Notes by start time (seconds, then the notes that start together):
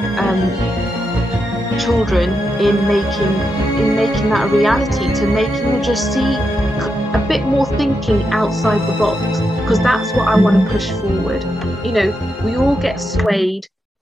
Already playing: F3 G#3 C#4 A#4 F5 G#6
0.02 A#1 A#2 C#4 A#4
0.20 A#1 A#2 A#3 C#4
0.39 A#1 A#2 G3 C#4 F4 A#4 G6, taiko low-mid
0.58 A#1 A#2 F3 A#3 C#4 F6, taiko
0.77 A#1 A#3 C#4 F4, taiko low-mid
0.96 A#3
1.14 A#1 A#2 A#3 C#4, taiko
1.33 A#1 A#3 C#4 F4 A#6, taiko low-mid
1.52 A#1 A#3 C#4 F4, taiko high
1.71 A#1 A#2 A#3 C#4, taiko high
1.90 A#1 A#3 C#4 F4, taiko low
2.08 C#2 C#3 E3 G#3 C#4 G#4 C#5 G#6, taiko
2.27 C#2 C#3 G#3 E4
2.46 C#2 C#3 G#3 C#4
2.64 C#2 C#3 G#3
2.83 C#2
3.02 C#2 G#3 C#4
3.21 C#2 C#3 G#3
3.39 C#2 G#3 C#4 E4, taiko low-mid
3.58 C#2 C#3 G#3 C#4 C#7, taiko
3.77 C#2 C#3 G#3 E4, taiko low-mid
3.96 C#3
4.14 C#2 C#3 G#3, taiko
4.33 C#2 C#3 G#3 C#4 E4 C#7
4.52 C#2 C#3 G#3 C#4
4.70 C#2 C#3 G#3, taiko
4.88 C#2 C#3 G#3 C4 E4 C7, taiko low-mid
5.07 C#2 C#3 E3 G#3 C#4 G#4 C#5 C#7, taiko
5.26 C#2 C#3 G#3 E4
5.45 C#2 C#3 G#3 C#4
5.64 C#2 C#3 G#3
5.82 C#2 G#3 G#6
6.02 C#2 G#3 C#4
6.19 C#2 C#3 G#3
6.38 C#2 G#3 C#4 E4, taiko low-mid
6.57 C#2 C#3 G#3, taiko
6.76 C#2 C#3 G#3 E4, taiko low-mid
6.95 C#3
7.14 C#2 C#3 G#3, taiko
7.33 C#2 C#3 G#3 E4
7.51 C#2 C#3 G#3 C#4
7.70 C#2 C#3 G#3, taiko
7.89 C#2 C#3 G#3 E4, taiko low-mid
8.06 A1 A2 E3 A3 C4 A4 C5 E6, taiko
8.26 A1 A3 C4 E4
8.45 A1 A3 C4 E4
8.64 A1 A2 A3 C4
8.83 A2
9.01 A1 A2 C4 A4
9.20 A1 A2 A3 C4
9.38 A1 A2 C4 E4 A4, taiko low-mid
9.58 A1 A2 A3 C4 A6, taiko
9.76 A1 A3 C4 E4, taiko low-mid
9.95 A3
10.14 A1 A2 A3 C4, taiko
10.32 A1 A3 C4 E4
10.51 A1 A3 C4 E4
10.69 A1 A2 G3 A3 C4 G6, taiko
10.89 A1 A3 C4 E4, taiko low-mid
11.07 F1 F2 C3 F3 G#3 C4 G#4 F6, taiko
11.26 F1 F3 C4 G#4
11.45 F1 F3 C4 F4
11.63 F1 F2 F3 C4
11.83 F2
12.01 F1 F2 C4 F4, taiko rim
12.20 F1 F2 F3 C4
12.39 F1 F2 C4 F4 G#4, taiko low-mid
12.58 F1 F2 F3 C4, taiko
12.77 F1 F3 C4 G#4, taiko low-mid
12.95 F3
13.14 F1 F2 F3 C4, taiko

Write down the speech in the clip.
um, children in making in making that a reality to making them just see a bit more thinking outside the box because mm. that's what I want to mm-hmm. push forward. You know, we all get swayed.